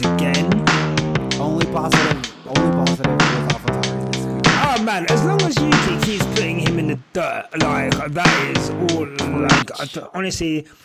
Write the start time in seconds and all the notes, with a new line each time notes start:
0.03 F2, closed hi-hat
0.34 closed hi-hat
0.52 D#2, kick
0.67 snare, clap, closed hi-hat
0.97 kick, closed hi-hat
1.15 C2, kick
1.31 closed hi-hat
1.61 kick, closed hi-hat
1.92 snare, clap, closed hi-hat
2.11 kick
2.24 closed hi-hat
2.55 F2, kick, closed hi-hat
2.87 closed hi-hat
3.04 D2, kick
3.20 snare, clap, closed hi-hat
3.50 kick, closed hi-hat
3.68 C2, kick
3.83 closed hi-hat
4.13 closed hi-hat
4.44 snare, clap, closed hi-hat
4.64 kick
4.76 closed hi-hat
5.08 D#2, closed hi-hat
5.39 closed hi-hat
5.57 D2, kick
5.72 snare, clap, closed hi-hat
6.02 kick, open hi-hat
6.20 C2, kick
6.36 closed hi-hat
6.66 kick, closed hi-hat
7.60 F1, kick, closed hi-hat
7.92 kick, closed hi-hat
8.25 snare, clap, closed hi-hat
8.55 G#1, kick, closed hi-hat
8.89 closed hi-hat
9.19 F1, closed hi-hat
9.49 snare, clap, closed hi-hat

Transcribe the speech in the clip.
again. Only positive, only positive with AlphaTauri this weekend. Oh man, as long as Yuki keeps putting him in the dirt, like that is all. Like I- honestly,